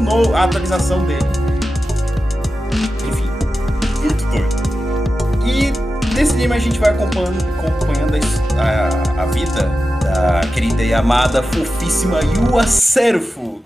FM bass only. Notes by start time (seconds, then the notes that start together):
Already playing: C#2
0.79 C#2
1.21 C#2
1.89 G#1
3.41 D#1
3.82 D#1
4.09 G#1
5.20 G#1
5.61 D#1
6.16 D#1
6.30 C#2
7.81 G#1
8.22 G#1
8.50 C#2
9.60 C#2
10.01 C#2
10.70 G#1
12.21 D#1
12.63 D#1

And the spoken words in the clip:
novo, a atualização dele. Enfim, muito doido. E nesse anime a gente vai acompanhando, acompanhando a, a, a vida da querida e amada, fofíssima Yua Serfu,